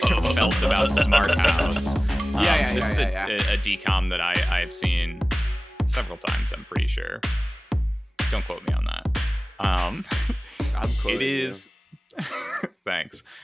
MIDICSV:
0, 0, Header, 1, 4, 480
1, 0, Start_track
1, 0, Tempo, 480000
1, 997, Time_signature, 4, 2, 24, 8
1, 13272, End_track
2, 0, Start_track
2, 0, Title_t, "Ambient pad"
2, 0, Program_c, 0, 92
2, 0, Note_on_c, 0, 61, 75
2, 0, Note_on_c, 0, 66, 89
2, 0, Note_on_c, 0, 68, 83
2, 0, Note_on_c, 0, 73, 77
2, 0, Note_on_c, 0, 80, 82
2, 525, Note_off_c, 0, 66, 0
2, 626, Note_off_c, 0, 80, 0
2, 2918, Note_on_c, 0, 66, 88
2, 3150, Note_on_c, 0, 80, 76
2, 3800, Note_off_c, 0, 61, 0
2, 3867, Note_off_c, 0, 68, 0
2, 6757, Note_off_c, 0, 73, 0
2, 6758, Note_off_c, 0, 66, 0
2, 6758, Note_off_c, 0, 80, 0
2, 13272, End_track
3, 0, Start_track
3, 0, Title_t, "Wobble bass"
3, 0, Program_c, 1, 39
3, 173, Note_on_c, 1, 40, 100
3, 391, Note_off_c, 1, 40, 0
3, 414, Note_on_c, 1, 35, 98
3, 632, Note_off_c, 1, 35, 0
3, 653, Note_on_c, 1, 37, 96
3, 981, Note_off_c, 1, 37, 0
3, 998, Note_on_c, 1, 37, 100
3, 1221, Note_off_c, 1, 37, 0
3, 1237, Note_on_c, 1, 40, 96
3, 1591, Note_off_c, 1, 40, 0
3, 1613, Note_on_c, 1, 37, 91
3, 1941, Note_off_c, 1, 37, 0
3, 1957, Note_on_c, 1, 37, 96
3, 2071, Note_off_c, 1, 37, 0
3, 2093, Note_on_c, 1, 37, 94
3, 2421, Note_off_c, 1, 37, 0
3, 2438, Note_on_c, 1, 37, 98
3, 2551, Note_off_c, 1, 37, 0
3, 2573, Note_on_c, 1, 37, 93
3, 2901, Note_off_c, 1, 37, 0
3, 13272, End_track
4, 0, Start_track
4, 0, Title_t, "Drums"
4, 38, Note_on_c, 9, 36, 126
4, 38, Note_on_c, 9, 42, 62
4, 43, Note_on_c, 9, 82, 51
4, 138, Note_off_c, 9, 36, 0
4, 138, Note_off_c, 9, 42, 0
4, 143, Note_off_c, 9, 82, 0
4, 278, Note_on_c, 9, 46, 108
4, 287, Note_on_c, 9, 82, 94
4, 378, Note_off_c, 9, 46, 0
4, 387, Note_off_c, 9, 82, 0
4, 413, Note_on_c, 9, 42, 52
4, 418, Note_on_c, 9, 82, 38
4, 513, Note_off_c, 9, 42, 0
4, 517, Note_on_c, 9, 36, 122
4, 518, Note_off_c, 9, 82, 0
4, 518, Note_on_c, 9, 39, 119
4, 518, Note_on_c, 9, 42, 62
4, 521, Note_on_c, 9, 82, 52
4, 617, Note_off_c, 9, 36, 0
4, 618, Note_off_c, 9, 39, 0
4, 618, Note_off_c, 9, 42, 0
4, 621, Note_off_c, 9, 82, 0
4, 754, Note_on_c, 9, 82, 86
4, 758, Note_on_c, 9, 46, 107
4, 854, Note_off_c, 9, 82, 0
4, 858, Note_off_c, 9, 46, 0
4, 892, Note_on_c, 9, 82, 41
4, 893, Note_on_c, 9, 42, 51
4, 992, Note_off_c, 9, 82, 0
4, 993, Note_off_c, 9, 42, 0
4, 997, Note_on_c, 9, 36, 122
4, 998, Note_on_c, 9, 42, 62
4, 998, Note_on_c, 9, 82, 55
4, 1097, Note_off_c, 9, 36, 0
4, 1098, Note_off_c, 9, 42, 0
4, 1098, Note_off_c, 9, 82, 0
4, 1138, Note_on_c, 9, 82, 40
4, 1235, Note_off_c, 9, 82, 0
4, 1235, Note_on_c, 9, 82, 93
4, 1238, Note_on_c, 9, 46, 111
4, 1238, Note_on_c, 9, 76, 78
4, 1335, Note_off_c, 9, 82, 0
4, 1338, Note_off_c, 9, 46, 0
4, 1338, Note_off_c, 9, 76, 0
4, 1368, Note_on_c, 9, 82, 38
4, 1373, Note_on_c, 9, 36, 63
4, 1373, Note_on_c, 9, 42, 50
4, 1468, Note_off_c, 9, 82, 0
4, 1473, Note_off_c, 9, 36, 0
4, 1473, Note_off_c, 9, 42, 0
4, 1478, Note_on_c, 9, 36, 119
4, 1478, Note_on_c, 9, 39, 118
4, 1478, Note_on_c, 9, 42, 62
4, 1479, Note_on_c, 9, 82, 53
4, 1578, Note_off_c, 9, 36, 0
4, 1578, Note_off_c, 9, 39, 0
4, 1578, Note_off_c, 9, 42, 0
4, 1579, Note_off_c, 9, 82, 0
4, 1615, Note_on_c, 9, 82, 39
4, 1712, Note_off_c, 9, 82, 0
4, 1712, Note_on_c, 9, 82, 98
4, 1718, Note_on_c, 9, 46, 107
4, 1812, Note_off_c, 9, 82, 0
4, 1818, Note_off_c, 9, 46, 0
4, 1843, Note_on_c, 9, 82, 40
4, 1853, Note_on_c, 9, 42, 49
4, 1943, Note_off_c, 9, 82, 0
4, 1953, Note_off_c, 9, 42, 0
4, 1956, Note_on_c, 9, 82, 52
4, 1957, Note_on_c, 9, 36, 124
4, 1958, Note_on_c, 9, 42, 62
4, 2056, Note_off_c, 9, 82, 0
4, 2057, Note_off_c, 9, 36, 0
4, 2058, Note_off_c, 9, 42, 0
4, 2094, Note_on_c, 9, 39, 35
4, 2194, Note_off_c, 9, 39, 0
4, 2197, Note_on_c, 9, 46, 108
4, 2197, Note_on_c, 9, 76, 73
4, 2201, Note_on_c, 9, 82, 103
4, 2297, Note_off_c, 9, 46, 0
4, 2297, Note_off_c, 9, 76, 0
4, 2301, Note_off_c, 9, 82, 0
4, 2333, Note_on_c, 9, 42, 48
4, 2337, Note_on_c, 9, 82, 39
4, 2433, Note_off_c, 9, 42, 0
4, 2437, Note_off_c, 9, 82, 0
4, 2438, Note_on_c, 9, 36, 124
4, 2438, Note_on_c, 9, 39, 116
4, 2438, Note_on_c, 9, 42, 61
4, 2441, Note_on_c, 9, 82, 50
4, 2538, Note_off_c, 9, 36, 0
4, 2538, Note_off_c, 9, 39, 0
4, 2538, Note_off_c, 9, 42, 0
4, 2541, Note_off_c, 9, 82, 0
4, 2567, Note_on_c, 9, 82, 40
4, 2667, Note_off_c, 9, 82, 0
4, 2678, Note_on_c, 9, 46, 108
4, 2678, Note_on_c, 9, 82, 97
4, 2778, Note_off_c, 9, 46, 0
4, 2778, Note_off_c, 9, 82, 0
4, 2802, Note_on_c, 9, 82, 39
4, 2813, Note_on_c, 9, 42, 49
4, 2813, Note_on_c, 9, 76, 79
4, 2902, Note_off_c, 9, 82, 0
4, 2913, Note_off_c, 9, 42, 0
4, 2913, Note_off_c, 9, 76, 0
4, 2918, Note_on_c, 9, 36, 114
4, 3018, Note_off_c, 9, 36, 0
4, 3398, Note_on_c, 9, 36, 115
4, 3398, Note_on_c, 9, 39, 110
4, 3498, Note_off_c, 9, 36, 0
4, 3498, Note_off_c, 9, 39, 0
4, 3878, Note_on_c, 9, 36, 120
4, 3978, Note_off_c, 9, 36, 0
4, 4358, Note_on_c, 9, 36, 115
4, 4358, Note_on_c, 9, 39, 107
4, 4458, Note_off_c, 9, 36, 0
4, 4458, Note_off_c, 9, 39, 0
4, 4838, Note_on_c, 9, 36, 113
4, 4938, Note_off_c, 9, 36, 0
4, 5213, Note_on_c, 9, 36, 58
4, 5313, Note_off_c, 9, 36, 0
4, 5318, Note_on_c, 9, 36, 113
4, 5319, Note_on_c, 9, 39, 112
4, 5418, Note_off_c, 9, 36, 0
4, 5419, Note_off_c, 9, 39, 0
4, 5798, Note_on_c, 9, 36, 112
4, 5898, Note_off_c, 9, 36, 0
4, 5934, Note_on_c, 9, 39, 33
4, 6034, Note_off_c, 9, 39, 0
4, 6278, Note_on_c, 9, 36, 115
4, 6279, Note_on_c, 9, 39, 110
4, 6378, Note_off_c, 9, 36, 0
4, 6379, Note_off_c, 9, 39, 0
4, 6758, Note_on_c, 9, 36, 107
4, 6858, Note_off_c, 9, 36, 0
4, 7238, Note_on_c, 9, 36, 112
4, 7239, Note_on_c, 9, 39, 115
4, 7338, Note_off_c, 9, 36, 0
4, 7339, Note_off_c, 9, 39, 0
4, 7718, Note_on_c, 9, 36, 109
4, 7818, Note_off_c, 9, 36, 0
4, 8198, Note_on_c, 9, 36, 109
4, 8199, Note_on_c, 9, 39, 110
4, 8298, Note_off_c, 9, 36, 0
4, 8299, Note_off_c, 9, 39, 0
4, 8678, Note_on_c, 9, 36, 109
4, 8778, Note_off_c, 9, 36, 0
4, 9053, Note_on_c, 9, 36, 57
4, 9153, Note_off_c, 9, 36, 0
4, 9158, Note_on_c, 9, 36, 111
4, 9158, Note_on_c, 9, 39, 117
4, 9258, Note_off_c, 9, 36, 0
4, 9258, Note_off_c, 9, 39, 0
4, 9638, Note_on_c, 9, 36, 113
4, 9738, Note_off_c, 9, 36, 0
4, 9774, Note_on_c, 9, 39, 35
4, 9874, Note_off_c, 9, 39, 0
4, 10118, Note_on_c, 9, 36, 112
4, 10118, Note_on_c, 9, 39, 111
4, 10218, Note_off_c, 9, 36, 0
4, 10218, Note_off_c, 9, 39, 0
4, 10598, Note_on_c, 9, 36, 110
4, 10598, Note_on_c, 9, 38, 78
4, 10698, Note_off_c, 9, 36, 0
4, 10698, Note_off_c, 9, 38, 0
4, 10837, Note_on_c, 9, 36, 107
4, 10838, Note_on_c, 9, 49, 84
4, 10937, Note_off_c, 9, 36, 0
4, 10938, Note_off_c, 9, 49, 0
4, 13272, End_track
0, 0, End_of_file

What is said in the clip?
felt about Smart House, Yeah, um, yeah, this yeah, is a, yeah, a, a decom that I I've seen several times. I'm pretty sure. Don't quote me on that. Um, I'm it quoting you. is. thanks.